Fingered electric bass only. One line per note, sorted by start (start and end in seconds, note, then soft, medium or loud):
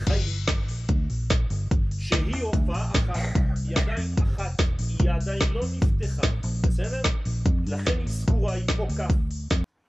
0.07 0.69 G1 loud
0.69 0.86 A#1 medium
0.89 1.06 D2 loud
1.10 1.45 A#1 medium
1.50 1.68 G1 loud
1.71 2.06 G1 medium
2.12 2.33 D2 medium
2.33 2.50 E2 medium
2.53 2.71 D2 loud
2.74 2.91 A#1 medium
2.95 3.12 A1 medium
3.15 3.32 A#1 loud
3.36 3.94 C2 loud
3.97 4.15 F2 medium
4.18 4.35 G1 loud
4.38 4.56 F1 medium
4.59 4.76 E1 loud
4.79 4.97 A#1 medium
5.00 5.58 C2 loud
5.62 5.79 F2 medium
5.82 5.99 G1 loud
6.03 6.20 C2 medium
6.23 6.40 A1 medium
6.44 7.13 A#1 loud
7.26 7.43 A#1 medium
7.46 7.63 F2 loud
7.66 7.84 G2 medium
7.87 8.04 E2 medium
8.07 8.24 A1 loud
8.28 8.86 A#1 loud
8.89 9.48 D2 medium
9.51 9.64 F2 medium